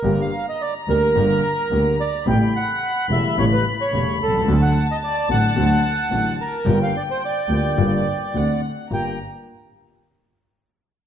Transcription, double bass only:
0.03 G1
0.88 D2
1.15 G1
1.71 D2
2.26 A1
3.09 E1
3.37 A1
3.92 E1
4.20 C2
4.47 D2
5.29 A1
5.56 D2
6.10 A1
6.66 G1
7.49 D2
7.77 G1
8.34 D2
8.91 G1

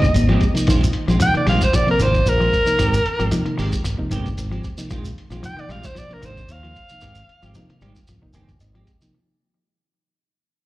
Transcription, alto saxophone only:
Already playing: D#5
1.22 G5
1.37 D5
1.49 F5
1.63 C5
1.76 D5
1.91 A#4
2.02 C5
2.29 A#4
5.45 G5
5.60 D5
5.71 F5
5.85 C5
5.98 D5
6.13 A#4
6.25 C5
6.52 F5

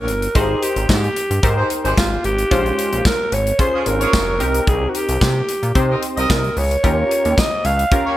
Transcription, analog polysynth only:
0.35 D#4 G4 A#4 C5
1.43 D#4 G4 A#4 C5
2.51 G#3 C#4 F4 C5
3.59 C#4 F4 G#4 C5
4.40 C4 D#4 G4 A#4
5.75 C4 D#4 G4 C5
6.83 C#4 F4 G4 A#4
7.92 C#4 F4 G4 A#4

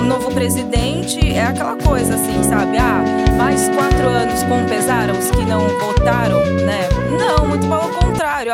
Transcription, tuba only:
0.30 F#2
0.76 B1
1.23 F#2
1.87 F#1
2.33 C#2
2.80 F#1
3.28 C#2
3.92 B1
4.39 F#2
4.87 B1
5.34 F#2
5.98 B1
6.45 F#2
6.91 B1
7.38 F#2
8.02 B1

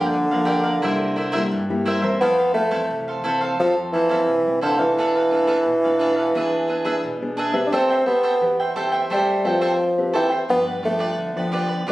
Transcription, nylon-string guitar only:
Already playing: G2 F3 A#3 D4
0.13 D3
0.32 F3 A#3 D4
0.83 C3 G3 A#3 E4
1.34 G3 A#3 E4
1.52 G2
1.70 G3 A#3 E4
2.02 E3 A3 C4
2.21 F2
2.71 E3 A3 C4
2.90 C3
3.24 E3 A3 C4
3.59 F2 A3 C4
4.10 E3 A3 C4
4.28 C3
4.46 E3 A3 C4
4.79 A3 D4
4.97 B2
5.31 A3 D4
5.66 B2
5.85 A3 D4
6.34 E3 B3 D4 G#4
6.84 B3 D4 G#4
7.04 B2
7.22 B3 D4 G#4
7.53 C4 G4 B4
7.72 A3
8.06 C4 G4 B4
8.41 E3 C4 G4 B4
8.75 C4 G4 B4
9.10 A3
9.44 C4 G4 B4
9.98 C4 G4 B4
10.49 G2 F3 B3 D4
10.83 F3 B3 D4
11.18 D3
11.36 F3 B3 D4
11.87 G2 F3 B3 D4

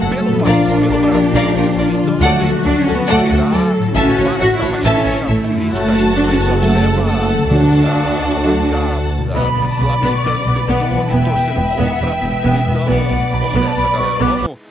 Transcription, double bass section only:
0.02 F#1
0.46 A#1
0.68 A#1
0.89 A#1
1.12 A#1
1.34 A#1
1.56 A#1
1.77 A#1
2.20 D2
2.43 D2
2.65 D2
2.88 D2
3.10 D2
3.31 D2
3.53 D2
3.97 A1
4.18 A1
4.41 A1
4.62 A1
4.84 A1
5.07 A1
5.28 A1
5.72 F#1
7.52 D2
9.36 B1
9.58 B1
9.80 B1
10.02 B1
10.25 B1
10.46 B1
10.69 B1
10.91 B1
11.13 E1
11.35 E1
11.57 E1
11.79 E1
12.01 E1
12.23 E1
12.46 E1
12.67 E1
12.89 B1
13.11 B1
13.33 B1
13.54 B1
13.76 B1
13.98 B1
14.20 B1
14.42 B1

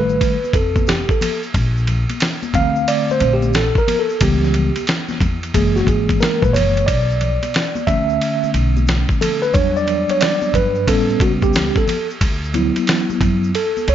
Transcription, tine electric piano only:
Already playing: D#3 G3 A3
0.00 B4
0.55 A4
0.88 G4
1.11 A4
2.54 D3 A3 C4 F5
2.88 D5
3.11 C5
3.33 G4
3.55 A4
3.78 A#4
3.99 A4
4.21 E3 G3 B3 G4
5.54 E3 G#3 A#3 G#4
5.76 F#4
5.88 G#4
6.21 A#4
6.42 B4
6.53 C#5
6.86 D5
7.87 D3 A3 C#4 E5
9.21 A4
9.42 B4
9.53 F#3 G3 D4 C#5
9.77 D5
10.11 C#5
10.21 D5
10.55 B4
10.88 G3 B3 C#4 A4
11.22 F#4
11.43 G4
11.78 A4
12.54 F#3 B3 E4
13.55 A4
13.89 C#5

